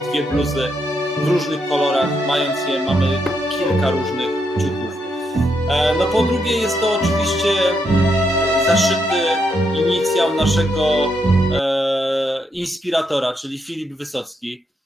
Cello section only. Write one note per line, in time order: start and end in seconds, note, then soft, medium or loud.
0.00 0.21 D3 soft
0.34 1.06 D3 soft
1.19 1.91 D3 soft
2.04 2.77 D3 medium
2.89 3.60 F#2 medium
3.73 4.43 F#2 medium
4.55 5.24 F#2 medium
5.36 6.05 E2 medium
6.18 6.89 E2 medium
7.03 7.75 E2 medium
7.88 8.59 F#2 medium
8.71 9.42 F#2 medium
9.56 10.28 F#2 medium
10.40 11.15 G2 medium
11.27 11.59 F#2 medium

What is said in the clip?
dwie bluzy w różnych kolorach, mając je mamy kilka różnych ciuchów. No po drugie jest to oczywiście mm, zaszyty inicjał naszego e, inspiratora, czyli Filip Wysocki.